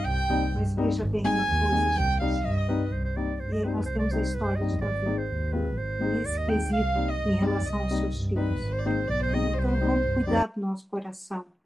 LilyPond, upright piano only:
\new Staff \with { instrumentName = "Upright piano" } { \time 2/4 \key c \minor \tempo 4 = 126 r8 <g c' ees'>16 r8. <g c' ees'>16 r16 | r8 <aes c' ees'>16 r8. <aes c' ees'>16 r16 | r8 <g c' ees'>16 r8. <g c' ees'>16 r16 | r8 <g c' ees'>16 r8. <g c' ees'>16 r16 |
r8 <g c' ees'>16 r8. <g c' ees'>16 r16 | r8 <aes c' ees'>16 r8. <aes c' f'>16 r16 | r8 <aes c' ees'>16 r8. <aes c' ees'>16 r16 | r8 <g c' ees'>16 r8. <g c' ees'>16 r16 |
r8 <g c' ees'>16 r8. <g c' ees'>16 r16 | r8 <aes c' ees'>16 r8. <aes c' ees'>16 r16 | r8 <g c' ees'>16 r8. <g c' ees'>16 r16 | }